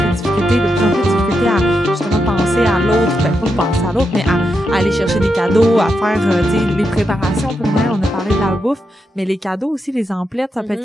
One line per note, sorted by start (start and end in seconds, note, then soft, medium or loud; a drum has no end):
0.00 0.11 F3 medium
0.00 0.11 A#3 medium
0.00 0.30 A#3 medium
0.00 0.10 D4 medium
0.00 0.30 D4 medium
0.00 0.31 F4 medium
0.00 0.10 A4 medium
0.00 0.31 A4 medium
0.11 0.32 F3 medium
0.11 muted clean electric guitar stroke soft
0.11 kick medium
0.11 shekere soft
0.24 0.90 G1 loud
0.24 0.39 G3 medium
0.24 0.38 G4 medium
0.24 muted clean electric guitar stroke soft
0.24 snare medium
0.24 ride bell medium
0.24 shekere medium
0.37 0.58 D3 medium
0.37 0.76 F3 medium
0.37 0.49 A#3 soft
0.37 0.49 D4 medium
0.37 0.76 F4 loud
0.37 0.49 A4 medium
0.37 ride bell medium
0.37 shekere soft
0.50 muted clean electric guitar stroke soft
0.50 ride bell medium
0.50 shekere medium
0.65 snare soft
0.65 shekere soft
0.76 0.92 F3 medium
0.76 1.04 A#3 medium
0.76 0.91 A#3 medium
0.76 1.04 D4 medium
0.76 0.91 D4 medium
0.76 1.05 F4 medium
0.76 0.92 F4 loud
0.76 0.90 A4 medium
0.76 1.05 C5 medium
0.76 open hi-hat medium
0.76 shekere medium
0.91 1.05 G3 medium
0.91 1.04 G4 loud
0.91 muted clean electric guitar stroke soft
0.91 snare medium
0.91 shekere soft
1.03 1.17 G2 medium
1.03 1.18 F3 medium
1.03 1.31 G3 loud
1.03 1.18 A#3 medium
1.03 1.17 D4 medium
1.03 1.30 G4 loud
1.03 1.17 A4 medium
1.03 ride bell medium
1.03 shekere loud
1.18 1.28 G3 medium
1.18 muted clean electric guitar stroke soft
1.18 muted fingered electric bass stroke soft
1.18 kick medium
1.18 shekere soft
1.30 1.43 F1 medium
1.30 1.57 F3 medium
1.30 1.42 G3 medium
1.30 1.56 F4 medium
1.30 muted clean electric guitar stroke soft
1.30 snare medium
1.30 ride bell medium
1.30 shekere medium
1.44 1.66 G3 medium
1.44 1.73 A#3 medium
1.44 1.73 D4 medium
1.44 1.73 F4 medium
1.44 1.73 A#4 medium
1.44 snare soft
1.44 shekere soft
1.57 1.80 G1 medium
1.57 1.72 F3 medium
1.57 1.84 F3 medium
1.57 1.71 A#3 medium
1.57 1.71 D4 medium
1.57 1.84 F4 loud
1.57 1.71 A4 medium
1.57 kick medium
1.57 ride bell medium
1.57 shekere medium
1.72 muted clean electric guitar stroke soft
1.72 shekere soft
1.84 2.05 D3 medium
1.84 1.93 G3 medium
1.84 1.93 G4 loud
1.84 muted clean electric guitar stroke soft
1.84 ride bell medium
1.84 shekere medium
1.99 3.70 F3 medium
1.99 3.70 F4 loud
1.99 snare medium
1.99 shekere soft
2.11 2.24 D2 medium
2.11 2.26 F3 medium
2.11 2.25 C4 medium
2.11 2.44 C4 medium
2.11 2.25 D4 medium
2.11 2.45 D4 medium
2.11 2.45 F4 medium
2.11 2.24 A4 medium
2.11 2.45 A4 medium
2.11 kick medium
2.11 ride bell medium
2.11 shekere medium
2.26 2.35 C3 medium
2.26 muted clean electric guitar stroke soft
2.26 kick medium
2.26 shekere soft
2.37 3.03 D2 loud
2.37 2.59 D3 medium
2.37 muted clean electric guitar stroke soft
2.37 snare medium
2.37 ride bell medium
2.37 shekere medium
2.52 2.64 C4 soft
2.52 2.64 D4 medium
2.52 2.64 A4 medium
2.52 shekere soft
2.64 muted clean electric guitar stroke medium
2.64 snare soft
2.64 ride bell medium
2.64 shekere medium
2.80 3.01 C3 medium
2.80 shekere soft
2.91 3.06 F3 medium
2.91 3.19 C4 loud
2.91 3.06 C4 medium
2.91 3.19 D4 medium
2.91 3.06 D4 medium
2.91 3.19 F4 medium
2.91 3.20 A4 loud
2.91 3.05 A4 medium
2.91 open hi-hat medium
2.91 shekere medium
3.07 3.16 C3 medium
3.07 muted clean electric guitar stroke medium
3.07 snare medium
3.07 shekere soft
3.18 3.31 D3 medium
3.18 3.40 D3 medium
3.18 3.33 F3 loud
3.18 3.33 C4 loud
3.18 3.33 D4 medium
3.18 3.32 A4 loud
3.18 ride bell medium
3.18 shekere medium
3.34 muted clean electric guitar stroke soft
3.34 muted fingered electric bass stroke soft
3.34 kick medium
3.34 shekere soft
3.45 3.58 C2 medium
3.45 3.57 C3 medium
3.45 muted clean electric guitar stroke soft
3.45 snare medium
3.45 ride bell medium
3.45 shekere medium
3.60 3.87 C4 loud
3.60 3.88 D4 medium
3.60 3.88 F4 medium
3.60 3.88 A4 loud
3.60 muted clean electric guitar stroke medium
3.60 snare soft
3.60 ride bell medium
3.60 shekere soft
3.72 3.95 A1 medium
3.72 3.87 F3 medium
3.72 3.86 C4 medium
3.72 3.86 D4 medium
3.72 3.86 A4 medium
3.72 kick medium
3.72 ride bell medium
3.72 shekere medium
3.87 muted clean electric guitar stroke medium
3.87 shekere soft
3.99 4.11 F3 medium
3.99 muted clean electric guitar stroke soft
3.99 kick medium
3.99 snare soft
3.99 ride bell medium
3.99 shekere medium
4.13 4.23 C3 medium
4.13 snare medium
4.13 ride bell medium
4.13 shekere soft
4.25 4.60 G1 medium
4.25 4.37 D3 medium
4.25 4.43 F3 medium
4.25 4.43 A#3 medium
4.25 4.48 A#3 medium
4.25 4.43 D4 medium
4.25 4.48 D4 medium
4.25 4.55 F4 loud
4.25 4.49 F4 medium
4.25 4.43 A4 medium
4.25 4.49 A4 medium
4.25 kick medium
4.25 closed hi-hat medium
4.25 shekere medium
4.40 4.61 F3 medium
4.53 4.67 G4 medium
4.53 kick medium
4.53 snare soft
4.53 closed hi-hat medium
4.53 shekere soft
4.66 4.99 D2 medium
4.66 4.88 D3 medium
4.66 4.80 A#3 soft
4.66 4.78 D4 medium
4.66 4.79 A4 medium
4.66 4.79 A#4 medium
4.66 shekere soft
4.79 5.24 A#3 medium
4.79 5.25 D4 medium
4.79 5.25 F4 medium
4.79 5.25 A4 medium
4.79 5.05 A#4 medium
4.79 muted clean electric guitar stroke soft
4.79 closed hi-hat medium
4.79 shekere medium
4.95 muted clean electric guitar stroke soft
5.06 5.29 G1 medium
5.06 5.21 F3 medium
5.06 5.21 A#3 medium
5.06 5.20 D4 medium
5.06 5.20 A4 medium
5.06 5.20 C5 medium
5.06 closed hi-hat medium
5.06 shekere medium
5.20 5.57 A#4 loud
5.20 muted clean electric guitar stroke soft
5.20 kick medium
5.20 closed hi-hat medium
5.20 shekere medium
5.34 muted clean electric guitar stroke soft
5.34 closed hi-hat medium
5.34 shekere medium
5.48 5.71 G2 medium
5.48 5.58 F3 medium
5.48 5.59 F3 medium
5.48 5.60 A#3 medium
5.48 5.60 D4 medium
5.48 5.60 A4 medium
5.48 snare soft
5.60 5.75 F3 medium
5.60 5.72 G3 medium
5.60 5.75 A#3 medium
5.60 5.74 D4 medium
5.60 5.75 G4 medium
5.60 5.74 A4 medium
5.60 snare medium
5.60 closed hi-hat medium
5.60 shekere medium
5.75 5.96 G3 medium
5.75 6.18 G4 medium
5.75 muted clean electric guitar stroke soft
5.75 snare medium
5.75 shekere soft
5.88 muted clean electric guitar stroke soft
5.88 kick medium
5.88 closed hi-hat medium
5.88 shekere medium
6.02 6.42 A#3 medium
6.02 6.42 D4 medium
6.02 6.42 F4 medium
6.02 6.43 G4 medium
6.15 6.37 G2 medium
6.15 6.97 F4 medium
6.15 muted clean electric guitar stroke soft
6.15 closed hi-hat medium
6.15 shekere soft
6.30 muted clean electric guitar stroke soft
6.30 snare medium
6.30 shekere medium
6.42 6.76 D2 medium
6.42 6.59 F3 medium
6.42 6.59 C4 medium
6.42 6.59 D4 medium
6.42 6.59 A4 medium
6.42 kick medium
6.42 snare medium
6.42 shekere medium
6.56 6.66 C3 medium
6.56 snare soft
6.69 6.89 D3 medium
6.69 shekere soft
6.83 7.15 A1 medium
6.83 6.95 C4 soft
6.83 6.95 D4 medium
6.83 6.95 A4 medium
6.83 snare soft
6.83 shekere soft
6.96 snare medium
6.96 shekere medium
7.10 7.31 C3 medium
7.10 muted clean electric guitar stroke soft
7.23 7.45 D2 medium
7.23 7.37 F3 medium
7.23 7.37 C4 medium
7.23 7.37 D4 loud
7.23 7.36 A4 loud
7.23 snare medium
7.23 shekere medium
7.37 7.47 C3 medium
7.37 muted clean electric guitar stroke soft
7.37 snare medium
7.37 shekere medium
7.50 7.71 D3 medium
7.50 muted clean electric guitar stroke soft
7.50 shekere medium
7.64 7.86 D3 medium
7.64 7.75 F3 medium
7.64 7.76 C4 medium
7.64 7.76 D4 medium
7.64 7.76 A4 medium
7.64 snare medium
7.76 7.88 C3 medium
7.76 7.91 F3 medium
7.76 7.88 C4 medium
7.76 7.90 C4 medium
7.76 7.88 D4 medium
7.76 7.90 D4 medium
7.76 7.89 F4 medium
7.76 7.89 A4 loud
7.76 7.90 A4 medium
7.76 snare medium
7.76 shekere medium
7.91 8.12 D3 medium
7.91 muted clean electric guitar stroke medium
7.91 shekere soft
8.03 8.21 C4 medium
8.03 8.21 D4 medium
8.03 8.21 F4 medium
8.03 8.22 C5 loud
8.03 muted clean electric guitar stroke soft
8.03 kick medium
8.03 snare medium
8.03 shekere medium
8.18 snare medium
8.29 8.55 G1 medium
8.29 8.46 G2 medium
8.29 8.52 F3 medium
8.29 8.56 G3 medium
8.29 8.53 A#3 medium
8.29 8.56 A#3 medium
8.29 8.53 D4 medium
8.29 8.56 D4 medium
8.29 8.56 F4 medium
8.29 8.55 G4 medium
8.29 8.53 A4 medium
8.29 8.56 A4 medium
8.29 kick medium
8.29 crash medium
8.29 shekere medium